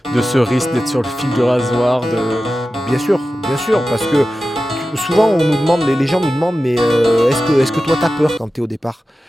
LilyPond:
<<
  \new Staff \with { instrumentName = "Harpsichord" } { \time 3/4 \key d \major \tempo 4 = 107 r2. | r2. | a'16 fis'8 gis'16 b'16 a'8 gis'16 a'16 e'8 fis'16 | gis'8 b'16 gis'16 e'16 fis'8 gis'16 a'4 |
fis'8 e'8 d'4 fis'4 | }
  \new Staff \with { instrumentName = "Harpsichord" } { \clef bass \time 3/4 \key d \major << { d16 b,8 cis16 e16 d8 cis16 d16 a,8 b,16 | cis8 e16 cis16 a,16 b,8 cis16 d4 | r2. | r2. |
d''16 b'8 cis''16 e''16 d''8 cis''16 d''16 a'8 b'16 | } \\ { r2. | r2. | cis8 b,8 a,4 cis4 | e2. |
d8 cis8 b,8 a,8 d4 | } >> }
>>